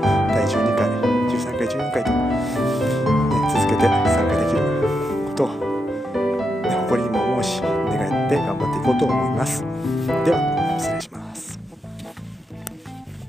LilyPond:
<<
  \new Staff \with { instrumentName = "Grand piano" } { \time 2/4 \key b \phrygian \tempo 4 = 120 << { g''8 e''16 c''16 d''8 c''8 | b'4 c''16 dis''16 fis''16 e''16 | \key g \major fis''8 e''8 d''8 c''8 | c'''8 b''16 g''16 a''8 g''16 fis''16 |
e''16 c''16 d''8 c''8 a'8 | g'4 <d' g' b'>8 c''8 | <g' b' d''>8 e''8 <a' c'' fis''>8 d''8 | <b' d'' g''>4 <g' b' e''>8 fis''16 a''16 |
<c'' e'' g''>8 a''8 b''16 a''16 g''8 | <e'' g'' c'''>4 r4 | \key e \minor <g' b' e''>8 fis''8 g''16 fis''16 e''8 | } \\ { <b e'>4 <c' f'>4 | r2 | <b d'>4 <a e'>4 | <a d'>4 <b d'>4 |
<b e'>4 <d' fis'>4 | r2 | r2 | r2 |
r2 | r2 | r2 | } >> }
  \new Staff \with { instrumentName = "Grand piano" } { \clef bass \time 2/4 \key b \phrygian <g,, g,>8 g,8 a,8 a,8 | <b, b dis'>4 r4 | \key g \major <b,, b,>8 b,8 c8 c8 | <d, d>8 d8 g,8 g,8 |
<e, e>8 e8 d8 d8 | <g d'>4 r4 | b8 g8 fis8 a8 | g8 fis8 e8 d8 |
c8 e8 d8 b,8 | c8 d8 e8 c8 | \key e \minor e8 d8 e4 | }
>>